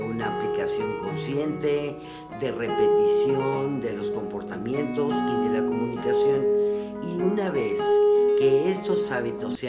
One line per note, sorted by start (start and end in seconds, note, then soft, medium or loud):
0.00 1.05 D#3 medium
0.00 0.84 F#4 medium
0.21 1.42 F#3 medium
0.21 0.80 G#4 medium
0.80 1.01 A#4 loud
1.03 2.29 F#4 medium
1.03 1.08 G#4 medium
1.08 2.27 D#3 medium
1.44 2.30 F#3 medium
2.04 2.27 B4 soft
2.29 2.90 F3 medium
2.29 3.28 F4 medium
2.66 3.27 G#3 medium
2.66 3.28 G#4 loud
2.91 3.27 F3 medium
3.28 3.53 F#3 medium
3.28 3.33 A#4 loud
3.33 3.39 G#4 medium
3.40 3.53 A#4 loud
3.53 4.13 G#2 medium
3.53 4.72 F#4 medium
3.90 4.72 G#3 medium
4.14 4.49 G#2 medium
4.50 4.74 A#2 medium
4.74 5.94 B2 medium
4.74 5.71 F#4 loud
5.10 5.97 F#3 medium
5.10 5.71 G#4 medium
5.71 5.96 A#4 loud
5.96 7.19 G#2 medium
5.96 6.32 G#3 medium
5.96 6.58 B3 medium
5.96 7.19 D#4 medium
5.96 6.93 G#4 medium
6.33 7.16 G#3 medium
6.59 7.19 B3 soft
6.95 7.16 B4 soft
7.19 9.01 C#3 medium
7.19 7.54 F4 loud
7.54 8.75 G#3 medium
7.54 7.79 F#4 medium
7.79 9.01 G#4 loud
8.15 8.28 B3 medium
8.28 9.55 C#4 soft
8.40 9.55 F4 medium
8.76 9.55 G#3 medium
9.02 9.38 C#3 medium
9.38 9.55 B2 medium